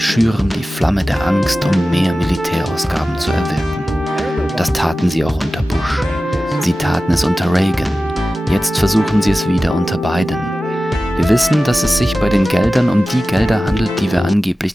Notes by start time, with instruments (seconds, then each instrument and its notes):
Already playing: tine electric piano D#3 A#3 D4 G4 A4, muted trumpet G4
0.09 snare
0.21 fm bass D#2, closed hi-hat
0.39 fm bass D#2, kick, closed hi-hat
0.51 snare, clap, closed hi-hat
0.81 fm bass C2, kick, closed hi-hat
1.00 fm bass C#2, closed hi-hat
1.12 fm bass D2, tine electric piano E3 C4 D4 F4, horn section F3 C4 D4 E4 F4, muted trumpet C5, kick, closed hi-hat
1.42 fm bass D3, tine electric piano C4 D4 E4 F4, kick, closed hi-hat
1.61 fm bass D3, horn section F3 C4 D4 E4 F4, closed hi-hat
1.73 fm bass D3, muted trumpet A4, snare, clap, closed hi-hat
1.92 fm bass D3
2.04 closed hi-hat
2.23 fm bass D2, kick, closed hi-hat
2.35 muted trumpet A4, closed hi-hat
2.54 snare
2.66 fm bass F2, muted trumpet G4, closed hi-hat
2.84 fm bass F2, kick, closed hi-hat
2.96 fm bass D2, muted trumpet F4, snare, clap, closed hi-hat
3.26 fm bass D#2, tine electric piano D#3 A#3 D4 G4, horn section G3 A#3 D4 D#4 G4, muted trumpet G4, closed hi-hat
3.45 closed hi-hat
3.57 fm bass D#2, horn section G3 A#3 D4 D#4 G4, muted trumpet G4, kick, closed hi-hat
3.87 fm bass D2, tine electric piano D#3 A#3 D4 G4, kick, closed hi-hat
4.06 horn section G3 A#3 D4 D#4 G4, closed hi-hat
4.18 fm bass D2, snare, clap, closed hi-hat
4.37 fm bass D2
4.49 closed hi-hat
4.68 fm bass C2, kick, closed hi-hat
4.80 closed hi-hat
4.98 snare
5.10 fm bass D#2, closed hi-hat
5.29 fm bass D#2, kick, closed hi-hat
5.41 snare, clap, closed hi-hat
5.60 kick
5.71 fm bass C2, horn section G3 A#3 D4 D#4 G4, kick, closed hi-hat
5.90 fm bass C#2, closed hi-hat
5.98 tine electric piano E3, muted trumpet B4
6.02 fm bass D2, horn section F3 C4 D4 E4 F4, tine electric piano C4 D4 F4, muted trumpet C5, kick, closed hi-hat
6.32 fm bass D3, tine electric piano C4 D4 E4 F4, kick, closed hi-hat
6.51 fm bass D3, horn section F3 C4 D4 E4 F4, closed hi-hat
6.59 muted trumpet G#4
6.63 fm bass D3, muted trumpet A4, snare, clap, closed hi-hat
6.82 fm bass D3
6.94 closed hi-hat
7.13 fm bass D2, kick, closed hi-hat
7.25 muted trumpet A4, closed hi-hat
7.43 snare
7.50 muted trumpet A4
7.55 fm bass F2, muted trumpet G4, closed hi-hat
7.74 fm bass F2, kick, closed hi-hat
7.86 fm bass D2, snare, clap, closed hi-hat
8.16 fm bass A1, tine electric piano E3 A3 C#4 G4, horn section G3 A3 C#4 E4 G4, closed hi-hat
8.35 muted trumpet A4, closed hi-hat
8.47 fm bass A1, horn section G3 A3 C#4 E4 G4, kick, closed hi-hat
8.77 fm bass G1, tine electric piano E3 A3 B3 G4, kick, closed hi-hat
8.85 tine electric piano C#4
8.96 horn section G3 A3 C#4 E4 G4, closed hi-hat
9.08 fm bass G1, snare, clap, closed hi-hat
9.27 fm bass G1
9.39 closed hi-hat
9.58 fm bass F1, kick, closed hi-hat
9.69 tine electric piano E3 A#3 C4 G4
10.32 muted trumpet G4
10.62 muted trumpet A4
10.92 fm bass F1, tine electric piano F3 C4 E4 A4, horn section A3 C4 E4 F4 A4, kick, closed hi-hat
11.23 muted trumpet E5, kick, closed hi-hat
11.41 fm bass E1, horn section A3 C4 E4 F4 A4, closed hi-hat
11.53 tine electric piano F3 C4 E4 A4, muted trumpet D5, snare, clap, closed hi-hat
11.72 fm bass E1
11.84 fm bass E1, open hi-hat
12.03 kick, closed hi-hat
12.14 fm bass G1, muted trumpet C5, closed hi-hat
12.33 snare
12.45 muted trumpet C5, closed hi-hat
12.64 fm bass A1, kick, closed hi-hat
12.76 snare, clap, closed hi-hat
13.06 horn section A3 C4 E4 F4 A4, muted trumpet A4, open hi-hat
13.25 closed hi-hat
13.36 fm bass F1, tine electric piano F3 C4 E4 A4, horn section A3 C4 E4 F4 A4, kick, closed hi-hat
13.67 fm bass F1, kick, closed hi-hat
13.86 horn section A3 C4 E4 F4 A4, closed hi-hat
13.97 fm bass F2, tine electric piano F3 C4 E4 G4, snare, clap, closed hi-hat
14.16 fm bass F2
14.29 open hi-hat